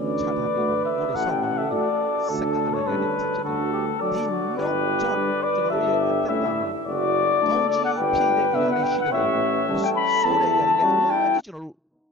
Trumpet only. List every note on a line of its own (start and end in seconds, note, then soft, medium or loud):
0.00 0.82 D5 medium
0.85 1.17 E5 medium
1.15 1.31 F#5 medium
1.30 1.45 G5 medium
1.43 1.59 F#5 medium
1.58 1.70 E5 medium
1.71 2.30 D5 medium
2.29 2.76 A4 medium
2.74 2.89 C#5 soft
2.87 3.44 B4 medium
3.44 4.02 A4 medium
4.01 4.57 D5 medium
4.57 5.45 B4 medium
5.43 5.70 D5 medium
5.70 6.26 E5 medium
6.28 6.64 E5 medium
6.85 7.66 D5 medium
7.69 7.84 D5 medium
7.84 7.91 F#5 medium
7.97 8.56 G5 medium
8.54 8.69 E5 medium
8.71 8.85 F#5 medium
8.83 8.98 G5 medium
9.00 9.12 F#5 medium
9.12 9.82 E5 medium
9.84 9.90 G5 medium
9.96 10.26 B5 medium
10.24 11.12 A5 medium
11.10 11.39 G5 medium